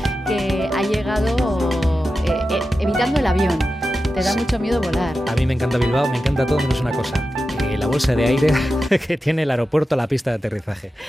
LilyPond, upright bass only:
\new Staff \with { instrumentName = "Upright bass" } { \clef bass \time 4/4 \key c \lydian \tempo 4 = 135 c,8. c,8 c,8. c,8 c,8. c,8. | d,8. d,8 d,8. d,8 d,8. d,8. | d,8. d,8 d,8. d,8 d,8. d,8. | e,8. e,8 e,8. e,8 e,8. d,8. |
c,8. c,8 c,8. c,8 c,8. c,8. | }